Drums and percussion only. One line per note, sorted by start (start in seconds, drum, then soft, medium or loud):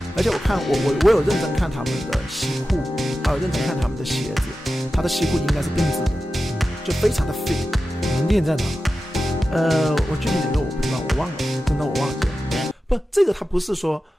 0.04 closed hi-hat soft
0.04 maracas soft
0.18 open hi-hat medium
0.18 maracas medium
0.33 clap medium
0.33 closed hi-hat medium
0.33 maracas soft
0.45 kick loud
0.45 closed hi-hat medium
0.45 crash medium
0.45 maracas soft
0.61 closed hi-hat soft
0.61 maracas soft
0.73 open hi-hat loud
0.73 maracas medium
0.88 closed hi-hat soft
0.88 maracas soft
1.02 kick loud
1.02 clap loud
1.02 closed hi-hat medium
1.02 maracas soft
1.16 maracas soft
1.30 open hi-hat loud
1.30 maracas medium
1.44 closed hi-hat medium
1.44 maracas soft
1.58 kick loud
1.58 closed hi-hat medium
1.58 maracas soft
1.72 maracas soft
1.86 open hi-hat loud
1.86 maracas medium
2.00 closed hi-hat medium
2.00 maracas soft
2.14 kick loud
2.14 clap loud
2.14 closed hi-hat medium
2.14 maracas medium
2.28 maracas soft
2.42 open hi-hat loud
2.42 maracas medium
2.56 closed hi-hat soft
2.56 maracas soft
2.70 kick loud
2.70 closed hi-hat medium
2.70 maracas medium
2.85 closed hi-hat soft
2.85 maracas soft
2.98 open hi-hat loud
2.98 maracas medium
3.13 closed hi-hat soft
3.13 maracas soft
3.26 kick loud
3.26 clap loud
3.26 closed hi-hat medium
3.26 maracas medium
3.41 maracas soft
3.53 open hi-hat loud
3.53 maracas medium
3.69 closed hi-hat soft
3.69 maracas soft
3.82 kick loud
3.82 closed hi-hat medium
3.82 maracas soft
3.97 maracas soft
4.10 open hi-hat loud
4.10 maracas medium
4.25 closed hi-hat soft
4.25 maracas soft
4.38 kick loud
4.38 clap loud
4.38 open hi-hat medium
4.38 maracas medium
4.53 maracas soft
4.66 open hi-hat loud
4.66 maracas medium
4.80 closed hi-hat medium
4.80 maracas soft
4.93 kick loud
4.93 closed hi-hat medium
4.93 maracas medium
5.09 closed hi-hat soft
5.09 maracas soft
5.21 open hi-hat loud
5.21 maracas medium
5.37 closed hi-hat soft
5.37 maracas soft
5.50 kick loud
5.50 clap loud
5.50 closed hi-hat medium
5.50 maracas medium
5.65 maracas soft
5.78 open hi-hat loud
5.78 maracas medium
5.93 closed hi-hat soft
5.93 maracas soft
6.06 kick loud
6.06 closed hi-hat medium
6.06 maracas medium
6.21 maracas soft
6.34 open hi-hat loud
6.34 maracas medium
6.49 closed hi-hat soft
6.49 maracas soft
6.62 kick loud
6.62 clap loud
6.62 closed hi-hat medium
6.62 maracas medium
6.77 maracas soft
6.90 open hi-hat loud
6.90 maracas medium
7.05 closed hi-hat soft
7.05 maracas soft
7.18 kick loud
7.18 closed hi-hat medium
7.18 maracas medium
7.33 closed hi-hat soft
7.33 maracas soft
7.46 open hi-hat loud
7.46 maracas medium
7.61 closed hi-hat soft
7.61 maracas soft
7.74 kick loud
7.74 clap loud
7.74 closed hi-hat medium
7.74 maracas medium
7.90 maracas soft
8.03 open hi-hat loud
8.03 maracas medium
8.17 closed hi-hat soft
8.17 maracas soft
8.30 kick loud
8.30 closed hi-hat medium
8.30 maracas soft
8.46 maracas soft
8.58 open hi-hat loud
8.58 maracas medium
8.73 closed hi-hat soft
8.73 maracas soft
8.86 kick loud
8.86 clap loud
8.86 open hi-hat medium
8.86 maracas medium
9.01 maracas soft
9.14 open hi-hat loud
9.14 maracas medium
9.30 closed hi-hat soft
9.30 maracas soft
9.42 kick loud
9.42 closed hi-hat medium
9.42 maracas soft
9.57 closed hi-hat soft
9.57 maracas soft
9.70 open hi-hat loud
9.70 maracas medium
9.86 closed hi-hat soft
9.86 maracas soft
9.99 kick loud
9.99 clap loud
9.99 closed hi-hat medium
9.99 maracas soft
10.15 maracas soft
10.27 open hi-hat loud
10.27 maracas medium
10.42 closed hi-hat soft
10.42 maracas soft
10.54 kick loud
10.54 closed hi-hat medium
10.54 maracas soft
10.70 maracas soft
10.83 open hi-hat loud
10.83 maracas medium
10.97 closed hi-hat soft
10.97 maracas soft
11.11 kick loud
11.11 clap loud
11.11 closed hi-hat medium
11.11 maracas medium
11.26 maracas soft
11.39 open hi-hat loud
11.39 maracas medium
11.54 closed hi-hat soft
11.54 maracas soft
11.67 kick loud
11.67 closed hi-hat medium
11.67 maracas soft
11.82 closed hi-hat soft
11.82 maracas soft
11.95 open hi-hat loud
11.95 maracas medium
12.10 closed hi-hat medium
12.10 maracas soft
12.23 kick loud
12.23 clap loud
12.23 closed hi-hat medium
12.23 maracas soft
12.38 maracas soft
12.51 open hi-hat loud
12.51 maracas medium
12.66 closed hi-hat soft
12.66 maracas soft